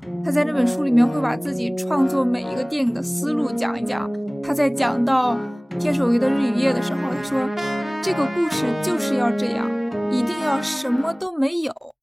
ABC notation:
X:1
M:3/4
L:1/16
Q:1/4=128
K:Db
V:1 name="Trumpet"
z12 | z12 | z12 | z12 |
A,12- | A,4 F2 E2 F4 | E4 D8 | E8- E2 z2 |]
V:2 name="Euphonium" clef=bass
F,3 B, G,3 E,4 F, | G,8- G,2 z2 | F,3 B,4- B, A,4 | D,8 z4 |
F,3 B, A,3 F,4 G, | A,8- A,2 z2 | E,3 B, A,4 B,4 | A,2 B,2 C6 z2 |]
V:3 name="Accordion" clef=bass
z4 [E,G,B,]2 z2 [E,G,B,]2 z2 | z4 [E,G,B,]2 z2 [E,G,B,]2 z2 | z4 [D,F,A,]2 z2 [D,F,A,]2 z2 | z4 [D,F,A,]2 z2 [D,F,A,]2 z2 |
z4 [D,F,A,]2 z2 [D,F,A,]2 z2 | z4 [D,F,A,]2 z2 [D,F,A,]2 z2 | z4 [E,A,D]2 z2 [E,A,D]2 z2 | z4 [E,A,C]2 z2 [E,A,C]2 z2 |]
V:4 name="Upright bass" clef=bass
E,,2 z8 z2 | E,,2 z8 z2 | D,,2 z8 z2 | D,,2 z8 z2 |
D,,2 z8 z2 | D,,2 z8 z2 | A,,,2 z8 z2 | A,,,2 z8 z2 |]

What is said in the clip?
他在那本书里面会把自己创作每一个电影的思路讲一讲。他在讲到《天守卫的日与夜》的时候，他说：“这个故事就是要这样，一定要什么都没有，